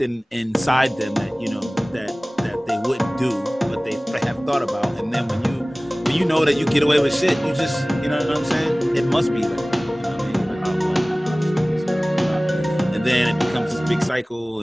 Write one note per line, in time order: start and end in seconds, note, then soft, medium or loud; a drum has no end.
0.55 0.65 A#3 medium
0.55 2.96 C#4 medium
0.55 2.96 A#4 medium
0.55 2.96 C5 medium
0.55 kick loud
0.55 closed hi-hat medium
0.70 0.80 C4 medium
0.86 closed hi-hat medium
1.01 1.11 C5 medium
1.01 closed hi-hat soft
1.16 1.26 F4 medium
1.16 kick loud
1.16 closed hi-hat medium
1.31 1.42 A#4 medium
1.47 1.57 C4 medium
1.47 closed hi-hat medium
1.62 1.72 A#3 medium
1.62 closed hi-hat soft
1.77 1.88 A#3 medium
1.77 kick loud
1.77 closed hi-hat medium
1.93 2.03 C4 medium
2.08 2.18 F4 medium
2.08 closed hi-hat medium
2.23 2.33 C5 medium
2.23 closed hi-hat soft
2.38 2.49 F4 medium
2.38 kick loud
2.38 closed hi-hat medium
2.54 2.64 A#4 medium
2.69 2.79 F5 loud
2.69 closed hi-hat medium
2.84 2.95 C5 medium
2.84 closed hi-hat soft
3.00 3.10 A#3 medium
3.00 5.41 C#4 medium
3.00 5.41 A#4 medium
3.00 5.41 C#5 medium
3.00 kick loud
3.00 closed hi-hat medium
3.15 3.25 C4 medium
3.31 closed hi-hat medium
3.46 3.56 C5 medium
3.46 closed hi-hat soft
3.61 3.71 F4 medium
3.61 kick loud
3.61 closed hi-hat medium
3.76 3.87 A#4 medium
3.92 4.02 C4 medium
3.92 closed hi-hat medium
4.07 4.17 A#3 medium
4.07 closed hi-hat soft
4.22 4.33 A#3 medium
4.22 kick loud
4.22 closed hi-hat medium
4.38 4.48 C4 medium
4.53 4.63 F4 medium
4.53 closed hi-hat medium
4.68 4.78 C5 medium
4.68 closed hi-hat soft
4.83 4.94 F4 medium
4.83 kick loud
4.83 closed hi-hat medium
4.83 high tom soft
4.99 5.09 A#4 medium
5.14 5.24 F5 medium
5.14 closed hi-hat medium
5.14 mid tom medium
5.29 5.40 C5 medium
5.29 closed hi-hat soft
5.29 floor tom medium
5.44 5.66 A#1 loud
5.44 10.30 C3 medium
5.44 10.30 C#3 medium
5.44 14.09 A#3 medium
5.44 5.55 A#3 medium
5.44 10.30 F4 medium
5.44 kick loud
5.44 closed hi-hat medium
5.60 5.70 C4 medium
5.75 6.08 A#1 loud
5.75 6.04 F4 medium
5.75 closed hi-hat medium
5.91 6.01 C5 medium
5.91 closed hi-hat soft
6.06 6.38 F4 medium
6.06 6.16 F4 medium
6.06 kick loud
6.06 snare loud
6.06 closed hi-hat medium
6.21 6.32 A#4 medium
6.36 6.58 A#1 medium
6.36 6.47 C4 medium
6.36 6.66 G#4 loud
6.36 closed hi-hat medium
6.52 6.62 A#3 medium
6.52 closed hi-hat medium
6.67 6.88 A#1 loud
6.67 6.78 A#3 medium
6.67 6.95 A#4 loud
6.67 kick loud
6.67 closed hi-hat medium
6.82 6.93 C4 medium
6.97 7.19 A#1 loud
6.97 7.08 F4 medium
6.97 7.55 C#5 loud
6.97 closed hi-hat medium
7.13 7.23 C5 medium
7.13 closed hi-hat soft
7.28 7.50 A#1 loud
7.28 7.39 F4 medium
7.28 kick loud
7.28 snare loud
7.28 closed hi-hat medium
7.44 7.54 A#4 medium
7.58 7.80 G#1 medium
7.58 8.21 C5 loud
7.58 7.69 F5 medium
7.58 closed hi-hat medium
7.74 7.85 C5 medium
7.74 closed hi-hat medium
7.90 8.11 A#1 loud
7.90 8.00 A#3 medium
7.90 kick loud
7.90 closed hi-hat medium
8.05 8.15 C4 medium
8.20 8.52 A#1 loud
8.20 8.50 A#4 loud
8.20 closed hi-hat medium
8.35 8.46 C5 medium
8.35 closed hi-hat soft
8.50 8.61 F4 medium
8.50 8.82 A#4 medium
8.50 kick loud
8.50 snare loud
8.50 closed hi-hat medium
8.66 8.76 A#4 medium
8.81 9.03 A#1 loud
8.81 8.92 C4 medium
8.81 9.11 F4 medium
8.81 closed hi-hat medium
8.97 9.07 A#3 medium
8.97 closed hi-hat medium
9.12 9.33 A#1 loud
9.12 9.22 A#3 medium
9.12 10.00 F4 medium
9.12 kick loud
9.12 closed hi-hat medium
9.27 9.38 C4 medium
9.42 9.64 A#1 loud
9.42 9.53 F4 medium
9.42 closed hi-hat medium
9.58 9.68 C5 medium
9.58 closed hi-hat soft
9.73 10.05 A#1 loud
9.73 9.83 F4 medium
9.73 kick loud
9.73 snare loud
9.73 closed hi-hat medium
9.88 9.99 A#4 medium
10.04 10.25 C#2 medium
10.04 10.14 F5 medium
10.04 closed hi-hat medium
10.19 10.29 C5 medium
10.19 closed hi-hat soft
10.34 10.56 D#2 loud
10.34 14.09 D#3 medium
10.34 10.45 F#3 medium
10.34 14.09 F#3 medium
10.34 12.77 F#4 medium
10.34 kick loud
10.34 closed hi-hat medium
10.50 10.60 A#3 medium
10.65 10.97 D#2 loud
10.65 10.94 F#4 medium
10.65 closed hi-hat medium
10.80 10.91 A#5 medium
10.80 closed hi-hat soft
10.96 11.06 F#4 medium
10.96 11.28 F#4 medium
10.96 kick loud
10.96 snare loud
10.96 closed hi-hat medium
11.11 11.21 F#5 medium
11.26 11.48 D#2 loud
11.26 11.37 A#3 medium
11.26 11.58 G#4 loud
11.26 closed hi-hat medium
11.42 11.52 F#3 medium
11.42 closed hi-hat medium
11.57 11.78 D#2 loud
11.57 11.67 F#3 medium
11.57 11.87 A#4 loud
11.57 kick loud
11.57 closed hi-hat medium
11.72 11.83 A#3 medium
11.88 12.09 D#2 loud
11.88 11.98 F#4 medium
11.88 12.50 C#5 loud
11.88 closed hi-hat medium
12.03 12.13 A#5 medium
12.03 closed hi-hat soft
12.18 12.39 D#2 medium
12.18 12.29 F#4 medium
12.18 kick loud
12.18 snare loud
12.18 closed hi-hat medium
12.34 12.44 F#5 medium
12.49 12.70 C#2 medium
12.49 13.12 C5 loud
12.49 12.59 F#6 medium
12.49 closed hi-hat medium
12.64 12.74 A#5 medium
12.64 closed hi-hat medium
12.79 13.01 D#2 loud
12.79 12.90 F#3 medium
12.79 14.09 F5 medium
12.79 kick loud
12.79 closed hi-hat medium
12.95 13.05 A#3 medium
13.10 13.42 D#2 medium
13.10 13.40 A#4 medium
13.10 closed hi-hat medium
13.25 13.36 A#5 medium
13.25 closed hi-hat soft
13.41 13.51 F#4 medium
13.41 13.69 A#4 medium
13.41 kick loud
13.41 snare loud
13.41 closed hi-hat medium
13.56 13.66 F#5 medium
13.71 13.93 D#2 loud
13.71 13.82 A#3 medium
13.71 14.00 F#4 medium
13.71 closed hi-hat medium
13.87 13.97 F#3 medium
13.87 closed hi-hat medium
14.02 14.09 D#2 loud
14.02 14.09 F#3 medium
14.02 14.09 F#4 medium
14.02 kick loud
14.02 closed hi-hat medium